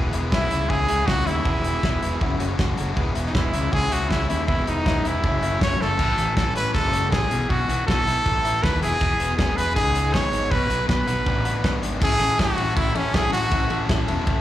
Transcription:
Already playing: D#3 E3 G#3 B3 E4 G#4
0.13 E1 G#3 B3 E4, closed hi-hat
0.31 C2 D#3 E3 G#3 B3 E4 G#4, kick, snare
0.50 C#2 C#3 G#3 C#4 E4, closed hi-hat
0.69 C#2 C#3 G#3 C#4 E4 G#4, kick
0.88 C#2 E3 G#3 B3 C#4 E4, closed hi-hat
1.07 C#2 C#3 G#3 C#4 E4 F#4, kick, snare
1.26 D#2 G#3 C#4 E4, closed hi-hat
1.45 E1 D#3 E3 G#3 B3 E4 G#4, kick
1.64 E1 G#3 B3 E4, closed hi-hat
1.82 E1 D#3 E3 G#3 B3 E4 G#4, kick, snare
2.02 E1 G#3 B3 E4, closed hi-hat
2.21 F#1 F#3 A3 C#4 F#4, kick
2.39 F#1 E3 A3 C#4 F#4, closed hi-hat
2.58 F#1 F#3 A3 C#4 F#4, kick, snare
2.78 F#1 A3 C#4 F#4, closed hi-hat
2.95 E1 D#3 E3 G#3 B3 E4 G#4, kick
3.15 E1 G#3 B3 E4, closed hi-hat
3.26 D#4, snare
3.34 E1 D#3 E3 G#3 B3 E4 G#4, kick, snare
3.53 C#2 C#3 G#3 C#4 E4, closed hi-hat
3.71 C#2 C#3 G#3 C#4 E4 G#4, kick
3.91 C#2 E3 G#3 B3 C#4 E4 F#4, closed hi-hat
4.10 C#2 C#3 G#3 C#4 E4, kick, snare
4.29 D#2 G#3 C#4 E4, closed hi-hat
4.47 E1 D#3 E3 G#3 B3 E4 G#4, kick
4.66 E1 G#3 B3 D#4 E4, closed hi-hat
4.85 E1 D#3 E3 G#3 B3 E4 G#4, kick, snare
5.04 E1 G#3 B3 E4, closed hi-hat
5.23 F#1 F#2 C#3 F#3 A3 C#4, kick
5.41 F#1 E3 F#3 A3 C#4 F#4, closed hi-hat
5.60 F#1 F#2 C#3 F#3 A3 C#4 C#5, kick, snare
5.79 F#1 F#3 A3 C#4 A4, snare
5.98 A1 A2 E3 G#3 C#4 E4, kick, crash
6.17 A1 E3, closed hi-hat
6.37 A1 E3 A4, kick, snare
6.54 A1 A2 E3 G#3 C#4 E4 B4, closed hi-hat
6.74 F#1 G#3 A4, kick
6.93 C#4, closed hi-hat
7.11 A1 E3 G#4, kick, snare
7.29 B1 B2 E3 A3 B3 F#4, closed hi-hat
7.49 B1 B2 F#4, kick
7.68 B1 E3, closed hi-hat
7.86 B1 B2 E3 A3 B3 F#4 A4, kick, snare
8.06 B1 E4, closed hi-hat
8.26 A1 A3, kick
8.45 E4, closed hi-hat
8.63 D#2 E3 B4, kick, snare
8.81 E1 E2 B2 E3 G#3 B3 G#4, closed hi-hat
9.01 E1 E3, kick
9.19 E1 B3, closed hi-hat
9.37 E1 B2 G#3 B3 G#4, kick, snare
9.57 E1 G#4 B4, closed hi-hat
9.75 C#2 D#4 G#4, kick
9.95 G#4, closed hi-hat
10.14 G#1 B3 C#5, kick, snare
10.32 D#4, closed hi-hat
10.50 B1 B2 F#3 B3 D4 F#4 B4 C#5, kick
10.69 B1 F#3, closed hi-hat
10.88 B1 B3 B4, kick, snare
11.07 B1 B2 F#3 B3 D4 F#4 C#5, closed hi-hat
11.26 A1 D4, kick
11.45 F#4, closed hi-hat
11.64 G#1 B3, kick, snare
11.82 D4, closed hi-hat
12.00 A1 A3 C#4 E4 G#4 A4, kick, crash
12.19 A1 C#4 E4 A4, ride
12.39 A1 A3 C#4 E4 F#4 A4, kick, snare, ride
12.57 A1 C#4 E4 A4, ride
12.77 A1 E4, kick, ride
12.95 A1 C#4 E4 A4, ride
13.14 A1 A3 C#4 E4 G#4 A4, kick, snare, ride
13.33 A1 F#4, ride
13.51 A1 A3 C#4 E4 A4, kick, ride
13.70 A1 C#4 E4 A4, ride
13.89 A1 A3 C#4 E4 A4, kick, snare, ride
14.08 E1 C#4 E4 A4, ride
14.27 A1, kick, ride

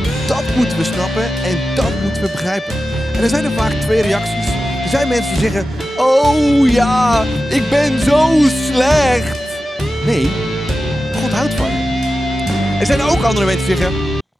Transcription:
0.04 D1 D2 D3 C5, kick, crash
0.26 D1 D2
0.48 A1 A2 A3, kick, ride
0.92 C2 C3 C4 D5, ride
1.37 ride
1.81 D1 D2 D5, kick, snare, ride
2.26 ride
2.70 D1 D2 C5, ride
2.92 D1 D2
3.14 A1 A2 A3, kick, ride
3.58 D1 D2 D3 D5, kick, ride
3.81 D1 D2
4.02 A1 A2 A3 F5, ride
4.47 C2 C3 C4, kick, ride
4.91 ride
5.35 D1 D2, kick, snare, ride
5.80 A4, ride
6.23 D1 D2, ride
6.46 D1 D2
6.68 A1 A2 A3, kick, ride
7.13 D1 D2 D3 C5, kick, ride
7.34 D1 D2
7.56 A1 A2 A3, ride
8.02 C2 C3 C4 D5, kick, ride
8.46 ride
8.90 D1 D2 D5, kick, snare, ride
9.35 ride
9.79 D1 D2 A4, ride
10.01 D1 D2
10.24 A1 A2 A3, kick, ride
10.68 D1 D2 D3 C5, kick, ride
10.90 D1 D2
11.12 A1 A2 A3, ride
11.36 D5
11.57 C2 C3 C4 F5, kick, ride
12.03 ride
12.46 G1 G2 G3, snare, ride
12.91 D1 D2 D3 A4, kick, ride
13.14 C2 C3 C4, kick
13.36 ride
13.80 D1 D2 D3 G4, kick, ride

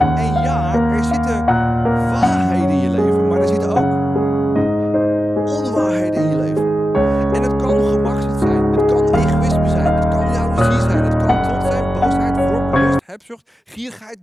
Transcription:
0.00 D#2 F#5
0.36 F5
0.73 A#3 A#4
1.11 F5
1.48 A#2 F#5 A#5 F#6
1.85 A#3 A#4
2.22 F#2 F#5
2.61 C#5
2.98 G#3 G#4
3.36 C#5
3.76 C#3 F#5
4.15 G#3 G#4
4.55 G#2 D#5
4.94 D#4 C5
5.36 G#3 G#4
5.76 D#4 C5
6.16 D#3 D#5
6.57 G#3 G#4
6.95 C#2 C#5
7.32 G#4
7.69 G#3 C#5
8.05 G#4
8.42 G#2 F#4
8.77 G#3 G#4
9.13 D#1 D#2 F5
9.51 D#5
9.86 D#4 F5
10.21 D#5
10.57 A#2 C#5 D#6 F#6
10.94 D#4 D#5
11.28 F#1 F#2 F#5
11.65 C#5
12.02 C#4 F#5
12.38 C#5
12.73 C#3 C5 C#6 G#6

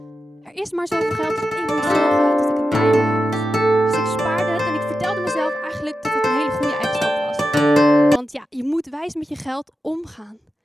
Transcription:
Already playing: D3 C5
0.92 A4
1.01 A4
1.11 A4
1.23 A4
1.30 A4
1.37 A4
1.42 A4
1.51 A4
1.68 D5
1.78 C4
1.83 D4
1.87 F4 G4
1.91 A4
1.95 C5
2.72 A2 A4
2.93 A4
3.32 G4
3.54 A4
3.93 C5
4.19 D5
4.38 D5
4.59 C5
5.03 D5
5.27 C5
5.44 D5
6.05 A4
6.24 C5
6.63 D5
6.83 G5
6.95 A5
7.01 G5
7.39 D5
7.53 D3 D5
7.76 C5
8.11 D5

